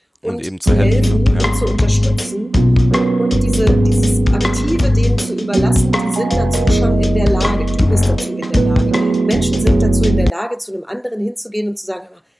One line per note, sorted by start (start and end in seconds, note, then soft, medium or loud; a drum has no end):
0.66 1.76 G#1 medium
0.66 2.00 F#3 medium
0.66 2.01 A#3 medium
0.66 2.01 B3 medium
0.66 2.02 C#4 soft
0.66 2.02 G#4 medium
0.66 kick medium
0.66 closed hi-hat medium
0.92 closed hi-hat soft
1.04 closed hi-hat medium
1.26 kick medium
1.26 closed hi-hat soft
1.40 closed hi-hat medium
1.44 cross-stick medium
1.67 closed hi-hat soft
1.79 2.12 G#1 medium
1.79 kick medium
1.79 closed hi-hat medium
2.03 closed hi-hat soft
2.18 closed hi-hat medium
2.54 2.87 B1 medium
2.54 2.88 F#3 medium
2.54 2.88 A#3 medium
2.54 2.89 B3 medium
2.54 2.89 C#4 soft
2.54 2.90 F4 medium
2.54 kick medium
2.54 closed hi-hat medium
2.77 kick medium
2.77 closed hi-hat soft
2.91 3.59 F#3 medium
2.91 3.60 B3 medium
2.91 3.60 C#4 medium
2.91 3.59 A#4 medium
2.91 3.60 B4 medium
2.91 cross-stick medium
2.91 closed hi-hat medium
3.31 3.63 G1 medium
3.31 closed hi-hat medium
3.53 closed hi-hat medium
3.66 4.76 G#1 medium
3.66 5.00 F#3 medium
3.66 5.00 A#3 medium
3.66 5.01 B3 medium
3.66 5.01 C#4 medium
3.66 5.02 G#4 medium
3.66 kick loud
3.66 closed hi-hat medium
3.92 closed hi-hat soft
4.03 closed hi-hat medium
4.26 kick medium
4.26 closed hi-hat soft
4.41 closed hi-hat medium
4.45 cross-stick medium
4.68 closed hi-hat soft
4.79 5.12 G#1 medium
4.79 kick medium
4.79 closed hi-hat medium
5.03 closed hi-hat soft
5.18 closed hi-hat medium
5.38 closed hi-hat soft
5.53 5.87 F#3 medium
5.53 5.88 A#3 medium
5.53 5.88 B3 medium
5.53 5.89 C#4 medium
5.53 5.89 F#4 medium
5.53 closed hi-hat medium
5.57 5.88 B1 medium
5.76 kick medium
5.76 closed hi-hat soft
5.93 6.14 F5 soft
5.93 6.14 A#5 soft
5.93 cross-stick medium
5.93 closed hi-hat medium
6.14 6.30 D#5 soft
6.14 6.29 G#5 medium
6.14 closed hi-hat soft
6.30 6.63 F1 medium
6.30 6.52 B4 medium
6.30 6.52 F5 medium
6.30 closed hi-hat medium
6.53 6.89 A#4 soft
6.53 6.89 D#5 medium
6.53 cross-stick soft
6.53 closed hi-hat soft
6.66 7.76 F#1 medium
6.66 8.01 F#3 medium
6.66 8.01 A3 medium
6.66 8.02 B3 medium
6.66 8.02 E4 medium
6.66 8.02 G#4 medium
6.66 kick medium
6.66 closed hi-hat medium
7.03 closed hi-hat medium
7.26 kick medium
7.26 closed hi-hat soft
7.40 closed hi-hat medium
7.45 cross-stick medium
7.67 closed hi-hat soft
7.79 8.12 F#1 medium
7.79 kick medium
7.79 closed hi-hat medium
8.03 closed hi-hat soft
8.18 closed hi-hat medium
8.42 cross-stick soft
8.53 8.87 A1 medium
8.53 8.87 F#3 medium
8.53 8.88 A3 medium
8.53 8.88 B3 medium
8.53 8.89 E4 medium
8.53 8.89 B4 medium
8.53 kick medium
8.53 closed hi-hat medium
8.76 kick medium
8.76 closed hi-hat soft
8.91 9.59 F#3 medium
8.91 9.59 A3 medium
8.91 9.60 B3 medium
8.91 9.60 E4 medium
8.91 9.01 F#4 medium
8.91 cross-stick medium
8.91 closed hi-hat medium
9.01 9.64 G#4 medium
9.14 closed hi-hat soft
9.31 9.63 F1 medium
9.31 closed hi-hat medium
9.53 closed hi-hat soft
9.67 10.30 F#1 medium
9.67 10.30 F#3 medium
9.67 10.30 A3 medium
9.67 10.30 B3 medium
9.67 10.30 E4 medium
9.67 10.30 G#4 medium
9.67 kick loud
9.67 closed hi-hat medium
10.04 closed hi-hat medium
10.27 kick medium
10.27 closed hi-hat soft